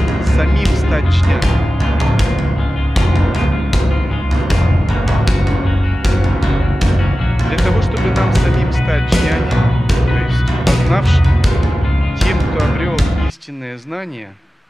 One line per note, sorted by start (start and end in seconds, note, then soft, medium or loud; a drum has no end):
0.00 0.15 C#1 medium
0.00 0.65 C#2 medium
0.00 0.25 G#2 medium
0.00 0.26 C#3 medium
0.00 0.27 G#3 medium
0.00 0.28 F4 medium
0.08 floor tom medium
0.26 0.53 C#1 medium
0.26 0.84 G#2 medium
0.26 0.47 C#3 medium
0.26 0.46 G#3 medium
0.26 0.44 F4 medium
0.26 floor tom medium
0.46 0.86 C#3 soft
0.46 0.85 G#3 medium
0.46 0.83 F4 medium
0.65 0.92 C#1 medium
0.65 kick medium
0.65 floor tom medium
0.84 1.03 C#3 medium
0.84 1.04 G#3 medium
0.84 1.05 F4 medium
1.03 1.30 F1 medium
1.03 1.41 G#2 medium
1.03 1.42 C#3 medium
1.03 1.42 G#3 medium
1.03 1.43 F4 medium
1.23 floor tom medium
1.41 1.69 C#1 medium
1.41 2.17 C#2 medium
1.41 1.78 G#2 medium
1.41 1.80 C#3 medium
1.41 1.80 G#3 medium
1.41 1.82 F4 medium
1.41 kick medium
1.41 mid tom medium
1.80 2.07 C#1 medium
1.80 2.18 G#2 medium
1.80 2.00 C#3 medium
1.80 1.99 G#3 medium
1.80 1.97 F4 medium
1.80 floor tom medium
1.98 2.19 C#3 medium
1.98 2.20 G#3 medium
1.98 2.20 F4 medium
1.98 floor tom medium
1.98 mid tom medium
2.18 2.45 C#1 medium
2.18 2.93 C#2 medium
2.18 2.55 G#2 medium
2.18 2.56 C#3 medium
2.18 2.57 G#3 medium
2.18 2.58 F4 medium
2.18 kick loud
2.18 floor tom medium
2.39 floor tom medium
2.56 2.84 C#1 medium
2.56 2.95 G#2 medium
2.56 2.78 C#3 medium
2.56 2.76 G#3 medium
2.56 2.75 F4 medium
2.76 2.96 C#3 medium
2.76 2.96 G#3 medium
2.76 2.97 F4 medium
2.94 3.22 F1 medium
2.94 3.72 C#2 medium
2.94 3.32 G#2 medium
2.94 3.33 C#3 medium
2.94 3.34 G#3 medium
2.94 3.34 F4 medium
2.94 kick loud
3.16 floor tom medium
3.33 3.60 C#1 medium
3.33 3.91 G#2 medium
3.33 3.54 C#3 medium
3.33 3.53 G#3 medium
3.33 3.51 F4 medium
3.33 floor tom medium
3.52 3.92 C#3 soft
3.52 3.91 G#3 soft
3.52 3.90 F4 medium
3.73 3.99 C#1 medium
3.73 kick medium
3.73 floor tom medium
3.91 4.10 C#3 medium
3.91 4.10 G#3 medium
3.91 4.12 F4 medium
4.09 4.37 C#1 medium
4.09 4.49 G#2 medium
4.09 4.49 C#3 medium
4.09 4.50 G#3 medium
4.09 4.51 F4 medium
4.31 floor tom medium
4.49 4.76 F1 medium
4.49 4.86 C#2 medium
4.49 4.86 G#2 medium
4.49 4.86 C#3 medium
4.49 4.87 G#3 medium
4.49 4.87 F4 medium
4.49 kick medium
4.49 mid tom medium
4.88 5.15 F#1 medium
4.88 5.24 F#2 medium
4.88 5.25 C#3 medium
4.88 5.09 F#3 medium
4.88 5.08 A#3 medium
4.88 5.08 C#4 medium
4.88 5.06 F#4 medium
4.88 floor tom medium
5.07 5.26 F#3 medium
5.07 5.26 A#3 medium
5.07 5.27 C#4 medium
5.07 5.28 F#4 medium
5.07 floor tom medium
5.07 mid tom medium
5.25 5.54 F#1 medium
5.25 6.02 F#2 medium
5.25 6.02 C#3 medium
5.25 5.63 F#3 medium
5.25 5.64 A#3 medium
5.25 5.65 C#4 medium
5.25 5.66 F#4 medium
5.25 kick loud
5.25 floor tom medium
5.47 floor tom medium
5.64 5.92 F#1 medium
5.64 5.86 F#3 medium
5.64 5.85 A#3 medium
5.64 5.84 C#4 medium
5.64 5.83 F#4 medium
5.83 6.04 F#3 medium
5.83 6.04 A#3 medium
5.83 6.05 C#4 medium
5.83 6.06 F#4 medium
6.03 6.31 F#1 medium
6.03 6.81 F#2 medium
6.03 6.81 C#3 medium
6.03 6.41 F#3 medium
6.03 6.41 A#3 medium
6.03 6.43 C#4 medium
6.03 6.44 F#4 medium
6.03 kick loud
6.24 floor tom medium
6.41 6.69 F#1 medium
6.41 6.62 F#3 medium
6.41 6.61 A#3 medium
6.41 6.61 C#4 medium
6.41 6.59 F#4 medium
6.41 floor tom medium
6.60 7.00 F#3 soft
6.60 7.00 A#3 medium
6.60 6.99 C#4 medium
6.60 6.98 F#4 medium
6.81 7.08 F#1 medium
6.81 kick medium
6.81 floor tom medium
6.99 7.16 F#3 soft
6.99 7.18 A#3 medium
6.99 7.20 C#4 medium
6.99 7.20 F#4 medium
7.18 7.46 A#1 medium
7.18 7.57 F#3 medium
7.18 7.57 A#3 medium
7.18 7.59 C#4 medium
7.18 7.59 F#4 medium
7.39 floor tom medium
7.57 7.85 F#1 medium
7.57 8.32 F#2 medium
7.57 8.33 C#3 medium
7.57 7.94 F#3 medium
7.57 7.95 A#3 medium
7.57 7.97 C#4 medium
7.57 7.97 F#4 medium
7.57 kick medium
7.57 mid tom medium
7.95 8.24 A#1 medium
7.95 8.17 F#3 medium
7.95 8.16 A#3 medium
7.95 8.15 C#4 medium
7.95 8.14 F#4 medium
7.95 floor tom medium
8.15 8.34 F#3 medium
8.15 8.34 A#3 medium
8.15 8.36 C#4 medium
8.15 8.32 F#4 medium
8.15 floor tom medium
8.15 mid tom medium
8.34 8.62 B1 medium
8.34 9.10 B2 medium
8.34 9.11 F#3 medium
8.34 8.71 B3 medium
8.34 8.72 D#4 medium
8.34 8.73 F#4 medium
8.34 8.74 B4 medium
8.34 kick medium
8.34 floor tom medium
8.54 floor tom medium
8.72 9.01 B1 medium
8.72 8.94 B3 medium
8.72 8.93 D#4 medium
8.72 8.92 F#4 medium
8.72 8.91 B4 medium
8.92 9.11 B3 medium
8.92 9.12 D#4 medium
8.92 9.13 F#4 medium
8.92 9.13 B4 medium
9.11 9.39 D#2 medium
9.11 9.89 B2 medium
9.11 9.89 F#3 medium
9.11 9.49 B3 medium
9.11 9.50 D#4 medium
9.11 9.51 F#4 medium
9.11 9.52 B4 medium
9.11 kick loud
9.11 snare medium
9.32 floor tom medium
9.50 9.78 B1 medium
9.50 9.71 B3 medium
9.50 9.70 D#4 medium
9.50 9.69 F#4 medium
9.50 9.68 B4 medium
9.50 floor tom medium
9.50 mid tom medium
9.69 10.10 B3 soft
9.69 10.09 D#4 medium
9.69 10.08 F#4 medium
9.69 10.06 B4 medium
9.89 10.16 B1 medium
9.89 kick loud
9.89 floor tom medium
10.08 10.26 B3 medium
10.08 10.28 D#4 medium
10.08 10.28 F#4 medium
10.08 10.29 B4 medium
10.28 10.55 B1 medium
10.28 10.66 B3 medium
10.28 10.67 D#4 medium
10.28 10.68 F#4 medium
10.28 10.68 B4 medium
10.48 floor tom medium
10.66 10.93 B1 medium
10.66 11.42 B2 medium
10.66 11.42 F#3 medium
10.66 11.03 B3 medium
10.66 11.05 D#4 medium
10.66 11.06 F#4 medium
10.66 11.06 B4 medium
10.66 kick medium
10.66 snare medium
10.86 high tom medium
11.04 11.31 C2 medium
11.04 11.26 B3 medium
11.04 11.25 D#4 medium
11.04 11.25 F#4 medium
11.04 11.23 B4 medium
11.04 mid tom medium
11.24 11.43 B3 medium
11.24 11.43 D#4 medium
11.24 11.42 F#4 medium
11.24 11.42 B4 medium
11.24 floor tom medium
11.44 11.71 C#1 medium
11.44 12.20 C#2 medium
11.44 11.80 G#2 medium
11.44 11.83 C#3 medium
11.44 11.84 G#3 medium
11.44 11.84 F4 medium
11.44 kick loud
11.44 floor tom medium
11.63 floor tom medium
11.82 12.09 C#1 medium
11.82 12.20 G#2 medium
11.82 12.04 C#3 medium
11.82 12.02 G#3 medium
11.82 12.01 F4 medium
12.01 12.21 C#3 medium
12.01 12.22 G#3 medium
12.01 12.22 F4 medium
12.20 12.48 C#1 medium
12.20 12.98 C#2 medium
12.20 12.58 G#2 medium
12.20 12.59 C#3 medium
12.20 12.60 G#3 medium
12.20 12.61 F4 medium
12.20 kick loud
12.40 floor tom medium
12.59 12.86 C#1 medium
12.59 13.18 G#2 medium
12.59 12.80 C#3 medium
12.59 12.79 G#3 medium
12.59 12.77 F4 medium
12.59 floor tom medium
12.79 13.20 C#3 soft
12.79 13.18 G#3 medium
12.79 13.17 F4 medium
12.98 13.25 C#1 medium
12.98 kick medium
12.98 floor tom medium
13.18 13.30 C#3 medium
13.18 13.30 G#3 medium
13.18 13.30 F4 medium